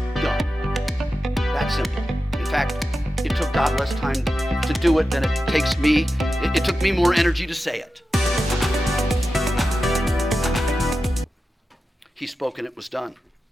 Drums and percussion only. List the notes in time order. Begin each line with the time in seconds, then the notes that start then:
0.40 kick
0.76 finger snap
0.88 finger snap, kick
1.37 kick
1.85 finger snap, kick
2.33 kick
2.46 closed hi-hat
2.70 finger snap, closed hi-hat
2.82 finger snap, kick
2.94 closed hi-hat
3.18 closed hi-hat
3.30 kick
3.42 closed hi-hat
3.66 closed hi-hat
3.78 finger snap, kick
3.91 closed hi-hat
4.15 closed hi-hat
4.27 kick
4.39 closed hi-hat
4.63 finger snap, closed hi-hat
4.75 finger snap, kick
4.87 closed hi-hat
5.12 closed hi-hat
5.24 kick
5.36 closed hi-hat
5.60 closed hi-hat
5.72 finger snap, kick
5.84 closed hi-hat
6.08 closed hi-hat
6.20 kick
6.33 closed hi-hat
6.56 finger snap, closed hi-hat
6.69 finger snap, kick
6.80 closed hi-hat
7.05 closed hi-hat
7.17 kick, snare
8.14 kick, crash, tambourine, shaker
8.26 closed hi-hat, shaker
8.38 open hi-hat, tambourine, shaker
8.50 clap, closed hi-hat, shaker
8.62 kick, snare, clap, tambourine, shaker
8.74 closed hi-hat, shaker
8.86 open hi-hat, tambourine, shaker
8.99 closed hi-hat, shaker
9.11 kick, tambourine, shaker
9.23 closed hi-hat, tambourine, shaker
9.35 open hi-hat, tambourine, shaker
9.47 closed hi-hat, tambourine, shaker
9.59 kick, snare, clap, tambourine, shaker
9.71 closed hi-hat, tambourine, shaker
9.83 open hi-hat, shaker
9.95 closed hi-hat, shaker
10.07 kick, tambourine, shaker
10.20 closed hi-hat, shaker
10.31 open hi-hat, tambourine, shaker
10.43 clap, closed hi-hat, tambourine, shaker
10.56 kick, snare, clap, tambourine, shaker
10.68 closed hi-hat, shaker
10.80 open hi-hat, tambourine, shaker
10.92 closed hi-hat, shaker
11.04 kick, tambourine, shaker
11.16 closed hi-hat, tambourine, shaker